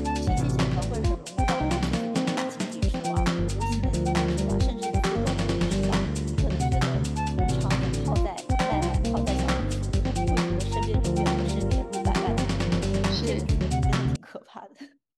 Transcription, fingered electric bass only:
Already playing: D2
0.38 A1
0.94 D2
1.61 C2
3.38 G1
3.93 D2
4.50 G1
5.16 G1
5.61 G1
5.71 G1
6.05 D2
6.38 D2
6.94 D2
7.49 A1
8.05 D2
8.72 C2
9.16 C2
9.26 C2
9.61 G1
9.94 G1
10.50 G1
11.04 D2
11.60 G1
12.27 G1
12.72 G1
12.82 G1
13.16 D2
13.49 D2
14.05 D2

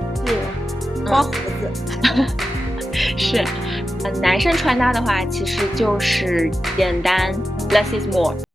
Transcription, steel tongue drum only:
0.28 F4
0.81 G4
0.95 C4
1.08 A#4
1.22 C5
1.87 F4
2.40 G4
2.54 C4
2.66 A#4
2.81 C5
3.47 F4
4.00 G4
4.14 C4
4.26 A#4
4.40 C5
5.06 F4
5.59 G4
5.73 C4
5.85 A#4
5.99 C5
6.39 G4
6.65 F4
7.18 F4
7.71 G#4
7.86 C4
7.98 G#4
8.12 C5

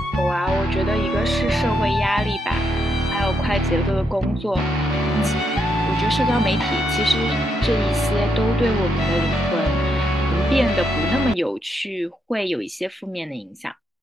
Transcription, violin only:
Already playing: C#6
0.15 A5
0.85 C#5
1.17 D5
1.52 A5
2.18 G5
2.53 G5
4.91 D5
5.26 F#5
5.61 A5
6.29 G5
6.63 F#5
7.32 E5
7.65 D5
8.98 E5
9.32 D5
9.66 C#5
10.35 D5
10.69 E5

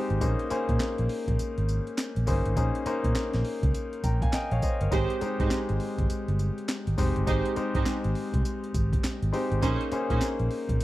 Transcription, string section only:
4.92 D#4 G4 G#4 C5
5.40 D#4 G4 G#4 C5
7.27 D#4 G4 G#4 C5
7.75 D#4 G4 G#4 C5
9.62 C#4 D#4 G#4 C5
10.10 C#4 D#4 G#4 C5

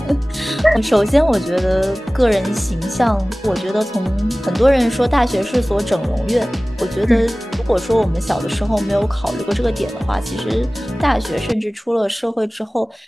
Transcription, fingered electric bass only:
0.34 C#2
0.47 C#3
0.84 muted fingered electric bass stroke
0.96 C#2
1.21 muted fingered electric bass stroke
1.33 B2
1.46 muted fingered electric bass stroke
1.58 C#2
1.83 B1
2.07 B1
2.32 B1
2.45 B2
2.82 muted fingered electric bass stroke
2.95 B1
3.44 G#1
4.06 C#2
4.30 C#2
4.43 C#3
4.80 muted fingered electric bass stroke
4.93 C#2
5.18 muted fingered electric bass stroke
5.30 B2
5.42 muted fingered electric bass stroke
5.55 C#2
5.79 B1
6.04 B1
6.29 B1
6.42 B2
6.79 muted fingered electric bass stroke
6.91 B1
7.78 muted fingered electric bass stroke
7.91 G#1
8.27 C#2
8.40 C#3
8.77 muted fingered electric bass stroke
8.90 C#2
9.15 muted fingered electric bass stroke
9.27 B2
9.40 muted fingered electric bass stroke
9.51 C#2
9.76 B1
10.01 B1
10.26 B1
10.38 B2
10.75 muted fingered electric bass stroke
10.88 B1
11.38 G#1

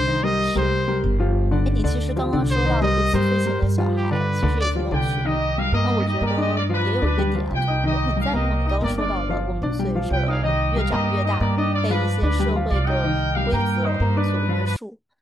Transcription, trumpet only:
Already playing: C5
0.24 D#5
0.57 C5
2.51 C5
2.82 D#5
3.15 C5
3.96 G4
4.11 B4
4.60 D5

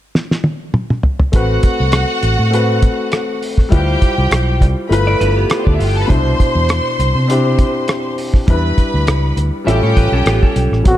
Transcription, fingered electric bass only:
1.34 A1
1.80 C2
2.23 A1
2.39 A2
3.72 D2
4.02 muted fingered electric bass stroke
4.18 C2
4.31 B1
4.61 C2
4.91 G1
5.21 G1
5.67 D2
5.80 G1
6.10 C2
6.55 E2
6.99 C2
7.15 C3
8.48 E2
8.78 muted fingered electric bass stroke
8.94 D2
9.08 C#2
9.37 D2
9.67 A1
9.83 A2
9.97 A1
10.12 B1
10.26 A1
10.56 B1
10.72 A1
10.86 A1

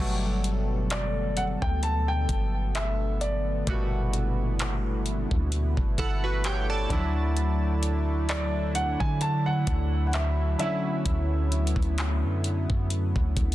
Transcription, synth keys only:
Already playing: B2
0.00 F#3 G3 A3
3.67 A#2 G3 A3 F#4
3.73 B2
5.99 E4 A4 F#5
6.24 F#4 B4
6.45 G4 C#5 G5
6.70 A4 D5 A5
6.90 D3 F3 D4 E4
6.97 F#3
10.59 D3 F#3 C#4 E4

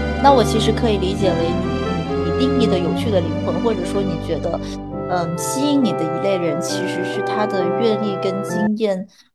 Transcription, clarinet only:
Already playing: B4
0.28 G4
1.19 E4
1.41 F4
1.64 G4
1.86 A4
2.09 G#4
2.79 C#4
3.02 D4
5.36 A4
5.80 G4
6.46 E4
6.68 D4
7.13 G4

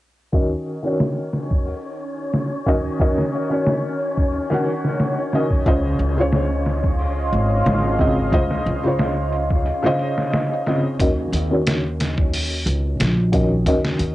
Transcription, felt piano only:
0.32 D#3 C#4 F#4 D#5
0.83 D#3 C#4 F#4 C#5
2.66 D#3 C#4 F#4 D#5
3.00 D#3 C#4 F#4 D#5
3.50 D#3 C#4 F#4 C#5
4.50 D#3 C#4 F#4 F#5
5.33 D#3 C#4 F#4 D#5
5.66 C#3 F4 C5 D#5
6.17 C#3 F4 C5
6.21 C#5
7.99 C#3 C4 F4 D#5
8.32 C#3 F4 C5 D#5
8.83 C#3 F4 C5 C#5
9.83 C#3 F4 C5 D#5
10.66 C#3 C4 F4 D#5
10.99 D#3 C#4 F#4 D#5
11.49 D#3 C#4 F#4
11.53 C#5
13.32 D#3 C#4 F#4 D#5
13.66 D#3 C#4 F#4 D#5

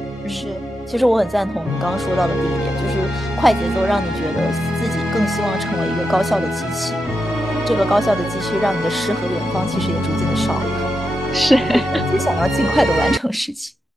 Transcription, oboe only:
1.19 D#5
1.67 C#5
2.58 C5
3.03 A#4
4.38 G#4
5.72 B4
6.62 E5
7.08 D#5
7.98 C#5
8.41 B4
9.74 A4
10.63 F5
11.08 F#5
12.41 A#5

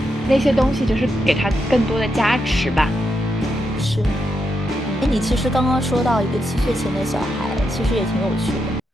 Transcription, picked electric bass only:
0.24 D1
0.87 F1
1.51 D1
2.15 D2
2.52 F1
2.78 A1
3.42 D1
3.79 D1
4.05 G1
4.69 D2
5.05 A1
5.31 F1
6.58 D1
7.21 D2
7.58 F1
7.84 A1
8.47 D1

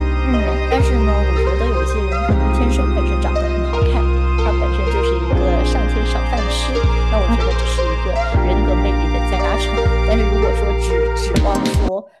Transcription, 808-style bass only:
Already playing: C2
0.79 C2
2.30 C2
3.81 C2
5.32 A#1
6.83 A#1
8.34 A#1
9.85 A#1

